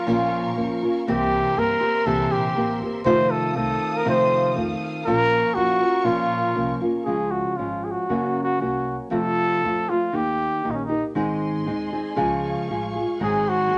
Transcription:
Already playing: A#4 F5 C#6
0.06 A#1 A#2 F3 A#3 C#4 F4
0.11 F4
0.55 F2 F3 A#3 C#4 F4
0.82 A#3 C#4 F4
1.07 C2 C3 E3 A#3 C4 G4 A#4 E5 C6
1.56 G2 E3 A#3 C4 G4 A#4
1.81 A#3 C4 G4
2.06 C2 C3 E3 A#3 C4 G4 A4
2.31 A#1 G4
2.55 A1 E3 A#3 C4 G4
2.81 G1 A#3 C4 G4
3.04 F2 C3 D#3 A3 C4 F4 A4 C5 F5 D#6
3.30 A4
3.55 C2 D#3 A3 C4 F4 A4
3.97 A#4
4.05 F2 C3 D#3 A3 C4 F4
4.09 C5
4.55 F2 D#3 A3 C4 F4
5.05 A#1 A#2 F3 A#3 C#4 F4 A#4 C#6
5.54 F2 F3 A#3 C#4 F4 F#4
5.80 A#3 C#4 F4
6.03 A#1 A#2 F3 A#3 C#4 F4
6.55 C2 F3 A#3 C#4 F4
6.81 A#3 C#4 F4
7.05 C#2 C#3 F3 G#3 C#4 F4 G#4
7.31 F#4
7.57 G#1 F3 G#3 C#4 F4
7.84 G#4
7.91 F#4
8.09 F#2 C#3 F#3 A#3 C#4 F#4
8.43 F#4
8.60 C2 F#3 A#3 C#4 F#4
9.11 F2 C3 F3 A3 C4 F4 A4
9.63 F2 F3 A3 C4 F4
9.89 F3 A3 C4 F4
10.12 D#2 D#3 A#3 D#4 G4
10.64 A#1 D#3 A#3 D#4 G4
10.71 C#4 D#4
10.81 D#4
10.89 A#3 D#4 G4
11.15 G#1 G#2 D#3 G#3 C4 D#4 G#4 D#5 C6
11.66 D#2 G#3 C4 D#4 G#4
11.93 G#3 C4 D#4 G#4
12.16 C#2 C#3 F3 G#3 F4 G#4 F5 C#6
12.69 A1 F3 G#3 F4 G#4
12.96 G#3 F4 G#4
13.20 G#1 G#2 D#3 F#3 G#3 C4 G#4 F#5 C6
13.49 F#4
13.69 D#2 F#3 G#3 C4 G#4

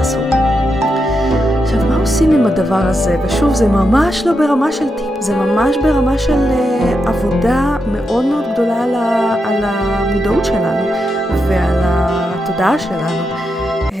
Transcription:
Already playing: D3 E3 A3 C4 D4 G4 D5 E5 G5
0.08 A1
0.31 A1 G3 G5
0.81 E4 A5
1.08 G1
1.29 A1 A2 E3 A3 B3 D4 A4 G5
1.33 G4
1.79 E3 G3 A3 B3 D4
1.84 G4
2.31 B3
2.81 G1 G3
3.29 A1 E3 A3 B3 C#4 B4 C#5 G#5
3.33 G#4
3.81 G#4
4.08 G#1
4.31 C#4
4.81 G#4
5.31 C#4
5.58 G#1
5.81 G#1 B4
6.29 E3 A3 B3 C#4
6.33 F#4
6.79 F1 F3 A3 C4 E4 G4 E5 G5
6.83 F#4
6.90 G4
7.31 F3
7.81 D4
8.08 F1 E4
8.31 A3
8.81 E4
9.31 A3
9.58 F1
9.81 F1 G4
10.29 F3 A3 C4 E4
10.33 A4
10.81 F4
11.08 G4
11.29 C2 E3 B3 C4 D4 G4 C6
11.34 G4
11.81 A3
12.08 B1 B3
12.31 E3
12.81 A3
13.08 B3
13.31 E3
13.58 B1
13.81 B1 D4

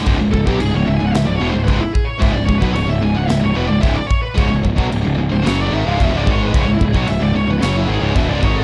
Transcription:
0.04 C#1 C#2 G#2, kick, crash
0.19 C#1 C#2 G#2
0.32 C#1 C#2 G#2 A4, kick
0.46 B1 B2 F#3 G4, kick
0.60 C#1 C#2 G#2 G#4, crash
0.74 C#1 C#2 G#2 C#5
0.86 C#1 C#2 G#2 E5
0.96 G#5
1.00 C#1 C#2 G#2
1.06 F#5
1.14 C#1 C#2 G#2 E5, snare, crash
1.25 C#1 C#2 G#2 D5
1.36 E2 C#5
1.41 E1 B2
1.49 C5
1.54 C#1 C#2 G#2
1.63 C#2 G#2 B4
1.68 C#1, kick, crash
1.78 E4
1.93 G#4, kick
2.05 C#5
2.20 C#1 C#2 G#2 E5, kick, crash
2.32 C#1 C#2 G#2 D5
2.45 C#1 C#2 C#5
2.49 G#2, kick
2.58 B1 B2 F#3 B4, kick
2.73 C#1 C#2 G#2 C#5, crash
2.87 C#1 C#2 G#2 E5
3.02 C#1 C#2 G#2 G#5
3.15 C#1 C#2 G#2 F#5
3.28 C#1 C#2 G#2 E5, snare, crash
3.41 C#1 C#2 G#2 C#5
3.45 C#2 G#2
3.55 E1 E2 B2 B4
3.67 C#1 C#2 G#2 D5
3.80 C#1 C#2 G#2 E5, kick, crash
3.84 C#2 G#2
3.94 D5
4.07 C#5, kick
4.22 B4
4.34 C#1 C#2 G#2 C#5, kick, crash
4.39 C#2
4.49 C#1 C#2 G#2
4.63 C#1 C#2 G#2, kick
4.76 B1 B2 F#3, kick
4.87 C#2 G#2
4.92 C#1, crash
5.02 C#1 C#2 G#2
5.15 C#2 G#2
5.19 C#1
5.29 C#1 C#2 G#2 C5
5.42 F#2 C#3 F#3
5.46 F#1 C#5, snare, crash
5.61 D5
5.70 G#1 G#2 D#3
5.74 E5
5.83 C#1 C#2 G#2 F5
5.98 E1 E2 B2 E5, kick, crash
6.13 C#1 C#2 G#2 D5
6.25 G#1 G#2 D#3 G#3, kick
6.31 C#5
6.44 B4
6.54 C#1 C#2 G#2, kick, crash
6.60 C#5
6.67 C#1 C#2 G#2
6.73 E4
6.81 C#1 C#2 G#2, kick
6.85 G#4
6.94 B1 B2 F#3 C#5, kick
7.07 C#1 C#2 G#2 E5, crash
7.21 C#1 C#2 G#2 D5
7.34 C#1 C#2 G#2 C#5
7.48 C#1 C#2 G#2 B4
7.62 F#1 F#2 C#3 F#3 C#5, snare, crash
7.77 E4
7.86 G#1 G#2 D#3 G#4
7.90 G#2 D#3
8.01 C#1 C#2 G#2 C#5
8.15 E1 E2 B2 E5, kick, crash
8.29 C#1 C#2 G#2 D5
8.41 G#1 G#2 D#3 G#3 C#5, kick
8.56 A4

